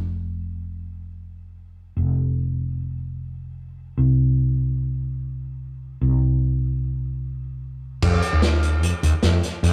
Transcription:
Already playing: fretless electric bass F1
1.97 fretless electric bass F1
3.97 fretless electric bass C2
6.01 fretless electric bass C2
8.02 fretless electric bass F2, kick, crash
8.22 closed hi-hat
8.33 fretless electric bass D#2
8.42 snare, closed hi-hat
8.63 closed hi-hat
8.83 fretless electric bass F2, closed hi-hat
9.03 fretless electric bass D#2, closed hi-hat
9.23 fretless electric bass F2, snare, closed hi-hat
9.43 snare, closed hi-hat
9.63 fretless electric bass F2, snare, closed hi-hat

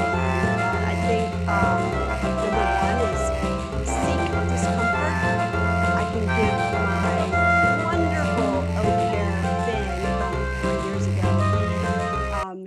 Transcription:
Already playing: trombone A2, accordion F5
0.12 fingered electric bass F2, trombone C3, accordion A5, cowbell, long guiro
0.42 fingered electric bass A2, upright piano F4 A4 C5, high conga, low timbale, short guiro
0.57 trombone A2, accordion F5, short guiro
0.72 fingered electric bass F2, trombone A2, accordion F5, cowbell, high conga, long guiro
1.02 upright piano F4 A4 C5, high conga, short guiro
1.18 short guiro
1.32 fingered electric bass F2, cowbell, high conga, long guiro
1.47 trombone A2, accordion F5
1.62 fingered electric bass A2, upright piano F4 A4 C5, high conga, low conga, short guiro
1.77 trombone A2, accordion F5, short guiro
1.92 fingered electric bass C2, trombone G2, accordion E5, cowbell, high conga, long guiro
2.07 trombone A2, accordion F5
2.22 trombone G2, upright piano E4 G4 C5, accordion E5, high conga, short guiro
2.36 trombone G2, accordion E5, short guiro
2.51 fingered electric bass C2, trombone A#2, accordion G5, cowbell, high conga, long guiro
2.81 fingered electric bass E2, upright piano E4 G4 C5, high conga, short guiro
2.97 trombone G2, accordion E5, short guiro
3.12 fingered electric bass C2, trombone G2, accordion E5, cowbell, high conga, long guiro
3.42 upright piano E4 G4 C5, high conga, short guiro
3.58 low conga, short guiro
3.72 fingered electric bass C2, cowbell, high conga, long guiro
3.87 trombone A#2, accordion G5, high timbale
3.97 high timbale
4.02 fingered electric bass E2, upright piano E4 G4 C5, high conga, low conga, short guiro
4.07 low timbale
4.17 trombone A#2, accordion G5, low timbale, short guiro
4.33 fingered electric bass F2, trombone A2, accordion F5, cowbell, high conga, long guiro
4.47 trombone A#2, accordion G5
4.62 trombone A2, upright piano F4 A4 C5, accordion F5, high conga, short guiro
4.78 trombone A2, accordion F5, short guiro
4.92 fingered electric bass F2, trombone C3, accordion A5, cowbell, high conga, long guiro
5.22 fingered electric bass A2, upright piano F4 A4 C5, high conga, low timbale, short guiro
5.38 trombone A2, accordion F5, short guiro
5.53 fingered electric bass F2, trombone A2, accordion F5, cowbell, high conga, long guiro
5.82 upright piano F4 A4 C5, high conga, short guiro
5.98 low conga, short guiro
6.13 fingered electric bass F2, cowbell, high conga, long guiro
6.27 trombone C3, accordion G5
6.42 fingered electric bass A2, upright piano F4 A4 C5, high conga, low conga, low timbale, short guiro
6.57 trombone A#2, accordion G5, short guiro
6.72 fingered electric bass F2, trombone A2, accordion F5, cowbell, high conga, long guiro
6.86 trombone A#2, accordion G5
7.01 trombone A2, upright piano F4 A4 C5, accordion F5, high conga, short guiro
7.16 trombone G2, accordion E5, short guiro
7.31 fingered electric bass F2, trombone A2, accordion F5, cowbell, long guiro
7.63 fingered electric bass A2, upright piano F4 A4 C5, high conga, low timbale, short guiro
7.76 trombone G2, accordion E5, short guiro
7.92 fingered electric bass F2, trombone A2, accordion F5, cowbell, high conga, long guiro
8.23 upright piano F4 A4 D5, high conga, short guiro
8.38 high timbale, short guiro
8.53 fingered electric bass F2, cowbell, high timbale, long guiro
8.68 upright piano A5
8.83 fingered electric bass A2, upright piano F4 A4 C5 F5, high conga, low conga, low timbale, short guiro
8.98 low timbale, short guiro
9.09 accordion B5
9.13 fingered electric bass F2, accordion C6, cowbell, high conga, long guiro
9.28 accordion A5
9.43 upright piano F4 A4 C5, accordion G5, high conga, short guiro
9.58 accordion A5, short guiro
9.73 fingered electric bass C2, accordion G5, cowbell, high conga, long guiro
9.88 accordion F5
10.03 fingered electric bass C2, upright piano F4 A4 C5, accordion D5, high conga, short guiro
10.18 accordion C5, short guiro
10.33 fingered electric bass C2, cowbell, long guiro
10.63 upright piano E4 G4 C5, high conga, short guiro
10.78 low conga, short guiro
10.93 fingered electric bass G2, cowbell, high conga, long guiro
11.23 fingered electric bass G2, upright piano E4 G4 C5, high conga, low conga, short guiro
11.39 accordion D#5, short guiro
11.53 fingered electric bass F2, cowbell, high conga, long guiro
11.68 accordion C5
11.83 upright piano F4 A4 C5, accordion C5, high conga, short guiro
11.99 accordion D#5, short guiro
12.13 fingered electric bass C2, cowbell, high conga, long guiro

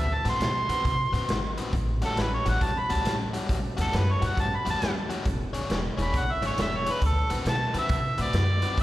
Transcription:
Already playing: upright bass D2
0.00 harmonica E5
0.14 harmonica A5
0.25 upright bass A2, overdriven electric guitar D3 C4 F#4 B4, snare, closed hi-hat
0.29 harmonica C6
0.40 upright bass B2, snare, closed hi-hat
0.69 upright bass D3, overdriven electric guitar D3 C4 F#4 B4, closed hi-hat
0.85 upright bass C3, kick, closed hi-hat
1.13 upright bass A2, overdriven electric guitar D3 C4 F#4 B4, closed hi-hat
1.28 upright bass G#1, snare, closed hi-hat
1.58 overdriven electric guitar D3 C4 F#4 B4, closed hi-hat
1.73 upright bass A1, kick, closed hi-hat
2.02 overdriven electric guitar A2 G3 C#4 F#4, harmonica A4, snare, closed hi-hat
2.17 upright bass A1, harmonica B4, snare, closed hi-hat
2.34 harmonica C#5
2.45 upright bass A1, overdriven electric guitar A2 G3 C#4 F#4, harmonica F#5, closed hi-hat
2.61 upright bass E2, harmonica A5, kick, closed hi-hat
2.78 harmonica B5
2.89 upright bass C#2, overdriven electric guitar A2 G3 C#4 F#4, harmonica A5, closed hi-hat
3.05 upright bass A1, snare, closed hi-hat
3.33 overdriven electric guitar A2 G3 C#4 F#4, closed hi-hat
3.49 upright bass A1, kick, closed hi-hat
3.77 upright bass E2, overdriven electric guitar A2 G3 C#4 F#4, snare, closed hi-hat
3.81 harmonica A4
3.93 upright bass F#2, harmonica B4, snare, closed hi-hat
4.11 harmonica C#5
4.22 upright bass A2, overdriven electric guitar A2 G3 C#4 F#4, closed hi-hat
4.26 harmonica F#5
4.37 upright bass G2, harmonica A5, kick, closed hi-hat
4.56 harmonica B5
4.65 upright bass E2, overdriven electric guitar A2 G3 C#4 F#4, closed hi-hat
4.70 harmonica A5
4.82 upright bass D#2, snare, closed hi-hat
5.09 overdriven electric guitar A2 G3 C#4 F#4, closed hi-hat
5.25 upright bass E1, kick, closed hi-hat
5.53 overdriven electric guitar E3 D4 G#4 C#5, closed hi-hat
5.70 upright bass E1, snare, closed hi-hat
5.97 upright bass E1, overdriven electric guitar E3 D4 G#4 C#5, closed hi-hat
6.02 harmonica B5
6.14 upright bass B1, harmonica F#5, kick, closed hi-hat
6.32 harmonica E5
6.42 upright bass G#1, overdriven electric guitar E3 D4 G#4 C#5, closed hi-hat
6.46 harmonica C#5
6.58 upright bass E1, harmonica E5, snare, closed hi-hat
6.76 harmonica C#5
6.86 overdriven electric guitar E3 D4 G#4 C#5, closed hi-hat
6.91 harmonica B4
7.02 upright bass D2, harmonica A4, kick, closed hi-hat
7.30 upright bass A2, overdriven electric guitar D3 C4 F#4 B4, closed hi-hat
7.46 upright bass B2, harmonica A5, snare, closed hi-hat
7.74 upright bass D3, overdriven electric guitar D3 C4 F#4 B4, closed hi-hat
7.78 harmonica E5
7.89 upright bass C3, kick, closed hi-hat
8.18 upright bass A2, overdriven electric guitar D3 C4 F#4 B4, closed hi-hat
8.22 harmonica D5
8.33 upright bass F#2, snare, closed hi-hat
8.62 overdriven electric guitar D3 C4 F#4 B4, closed hi-hat
8.78 upright bass A1, kick, closed hi-hat

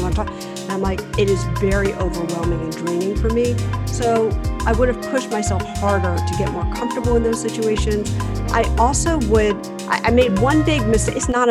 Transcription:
Already playing: tine electric piano A#3 D#4 G4 C5, harp D#4 G4 A#4, string machine D#4
0.09 upright bass D#2, string machine C#3 F3 F4, tine electric piano G3 D#4 F4, harp G4, kick, open hi-hat, shaker
0.14 tine electric piano C#5
0.27 low woodblock
0.41 shaker
0.56 open hi-hat, shaker
0.70 open hi-hat, low woodblock, shaker
0.84 upright bass D#2, shaker
0.98 cross-stick, shaker
1.13 upright bass A#1, open hi-hat, low woodblock, shaker
1.27 harp F4, open hi-hat, shaker
1.43 shaker
1.56 low woodblock, shaker
1.71 upright bass A#1, open hi-hat, shaker
1.84 tine electric piano G3 D#4 F4 F5, harp D#4, cross-stick, open hi-hat, shaker
2.00 kick, low woodblock
2.12 tine electric piano G3 D#4 F4 C#5, harp G4, shaker
2.29 open hi-hat, shaker
2.40 upright bass C2, string machine C3 A#3, tine electric piano A#3 D#4 G4, harp A#4, kick, open hi-hat, low woodblock, shaker
2.45 tine electric piano C5
2.72 shaker
2.87 open hi-hat, low woodblock, shaker
3.01 open hi-hat, shaker
3.15 upright bass C2, shaker
3.30 low woodblock, shaker
3.45 upright bass G1, open hi-hat, shaker
3.58 harp G4, open hi-hat, shaker
3.73 low woodblock, shaker
3.87 shaker
3.98 tine electric piano A#3 D#4 G4, open hi-hat, shaker
4.04 tine electric piano D#5
4.15 harp G4, cross-stick, open hi-hat, low woodblock, shaker
4.31 kick, shaker
4.44 harp C5, kick, shaker
4.60 upright bass C2, open hi-hat, low woodblock, shaker
4.70 upright bass F1, string machine F3 G#3, tine electric piano G#3 F4 G4, harp G4, kick, open hi-hat, low woodblock, shaker
4.76 tine electric piano D#5
5.02 grand piano D#5, shaker
5.18 open hi-hat, low woodblock, shaker
5.31 grand piano F5, open hi-hat, shaker
5.46 upright bass F1, shaker
5.60 cross-stick, low woodblock, shaker
5.75 upright bass F2, open hi-hat, shaker
5.88 harp F4, grand piano G5, open hi-hat, shaker
6.04 low woodblock, shaker
6.16 grand piano G#5, shaker
6.33 upright bass C2, open hi-hat, shaker
6.45 tine electric piano G#3 F4 G4 G5, harp D#4, cross-stick, open hi-hat, low woodblock, shaker
6.62 kick
6.74 string machine C3 A#3, tine electric piano A#3 D#4 G4 C5, harp A#4, grand piano A#5, shaker
6.91 open hi-hat, low woodblock, shaker
7.01 upright bass C2, tine electric piano A#3 D#4 G4, harp A#4, kick, open hi-hat, shaker
7.06 tine electric piano C5
7.33 low woodblock, shaker
7.48 open hi-hat, shaker
7.62 open hi-hat, shaker
7.77 upright bass C2, low woodblock, shaker
7.91 shaker
8.05 upright bass G1, open hi-hat, shaker
8.20 harp G4, open hi-hat, low woodblock, shaker
8.35 shaker
8.45 tine electric piano A#3 D#4 G4, shaker
8.51 tine electric piano C5
8.63 upright bass C2, open hi-hat, low woodblock, shaker
8.77 harp D#4, cross-stick, open hi-hat, shaker
8.92 upright bass C2, kick
9.06 harp A#4, kick, low woodblock, shaker
9.21 open hi-hat, shaker
9.32 upright bass D#2, tine electric piano G3 D#4 F4, string machine G3 D#4 F4, harp G4, kick, open hi-hat, shaker
9.36 string machine C#3, tine electric piano C#5
9.50 low woodblock
9.64 shaker
9.79 open hi-hat, shaker
9.93 open hi-hat, low woodblock, shaker
10.07 upright bass D#2, shaker
10.21 grand piano C#5, cross-stick, shaker
10.36 upright bass A#1, grand piano F5, open hi-hat, low woodblock, shaker
10.50 harp F4, grand piano D#5, open hi-hat, shaker
10.65 shaker
10.79 grand piano D#5, low woodblock, shaker
10.94 upright bass A#1, open hi-hat, shaker
11.06 tine electric piano G3 D#4 F4 F5, harp D#4, cross-stick, open hi-hat, shaker
11.23 kick, low woodblock

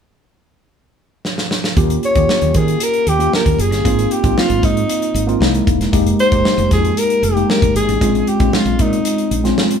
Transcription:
1.25 snare
1.38 snare
1.51 snare
1.64 snare
1.76 fretless electric bass D#2, tine electric piano A#3 C#4 F4 G4, kick, closed hi-hat
1.90 closed hi-hat
2.03 alto saxophone C#5, closed hi-hat
2.15 fretless electric bass D#2, tine electric piano A#3 C#4 F4 G4, kick, closed hi-hat
2.29 snare
2.42 fretless electric bass D#2, closed hi-hat
2.54 fretless electric bass D#3, alto saxophone G#4, kick, closed hi-hat
2.68 closed hi-hat
2.80 alto saxophone A#4, closed hi-hat
2.93 closed hi-hat
3.07 fretless electric bass D#2, alto saxophone G4, closed hi-hat
3.19 tine electric piano A#3 C#4 F4 G4, closed hi-hat
3.33 alto saxophone A#4, snare
3.46 fretless electric bass D#2, kick, closed hi-hat
3.58 fretless electric bass F#1, alto saxophone G#4, closed hi-hat
3.71 fretless electric bass G1, snare, closed hi-hat
3.84 fretless electric bass G#1, tine electric piano A#3 C4 D#4 F4, kick, closed hi-hat
3.99 closed hi-hat
4.11 alto saxophone G4, closed hi-hat
4.23 fretless electric bass G#1, tine electric piano A#3 C4 D#4 F4, kick, closed hi-hat
4.38 alto saxophone F4, snare
4.50 fretless electric bass G#1, closed hi-hat
4.63 fretless electric bass G#2, alto saxophone D#4, kick, closed hi-hat
4.77 closed hi-hat
4.89 closed hi-hat
5.02 closed hi-hat
5.14 fretless electric bass G#1, closed hi-hat
5.27 tine electric piano A#3 C4 D#4 F4, closed hi-hat
5.40 fretless electric bass C2, tine electric piano G#3 A#3 D#4 E4, snare
5.54 closed hi-hat
5.67 fretless electric bass E1, kick, closed hi-hat
5.81 snare, closed hi-hat
5.92 fretless electric bass F1, tine electric piano G#3 A#3 D#4 G4, kick, closed hi-hat
6.06 closed hi-hat
6.19 alto saxophone C5, closed hi-hat
6.31 fretless electric bass F1, tine electric piano G#3 A#3 D#4 G4, kick, closed hi-hat
6.45 snare
6.58 fretless electric bass F1, closed hi-hat
6.71 fretless electric bass F2, alto saxophone G#4, kick, snare, closed hi-hat
6.85 closed hi-hat
6.97 alto saxophone A#4, closed hi-hat
7.10 closed hi-hat
7.23 fretless electric bass F1, alto saxophone G4, closed hi-hat
7.36 tine electric piano G#3 A#3 D#4 G4, closed hi-hat
7.50 alto saxophone A#4, snare
7.62 fretless electric bass F1, kick, closed hi-hat
7.75 fretless electric bass G#1, alto saxophone G#4, closed hi-hat
7.89 fretless electric bass A1, closed hi-hat
8.01 fretless electric bass A#1, tine electric piano G#3 C4 C#4 F4, kick, closed hi-hat
8.15 closed hi-hat
8.27 alto saxophone G4, closed hi-hat
8.40 fretless electric bass A#1, tine electric piano G#3 C4 C#4 F4, kick, closed hi-hat
8.53 alto saxophone F4, snare
8.65 fretless electric bass A#1, closed hi-hat
8.79 fretless electric bass A#2, alto saxophone D#4, kick, closed hi-hat
8.93 closed hi-hat
9.05 closed hi-hat
9.18 closed hi-hat
9.31 fretless electric bass A#1, closed hi-hat
9.44 tine electric piano G#3 C4 C#4 F4, snare, closed hi-hat
9.58 snare
9.71 closed hi-hat

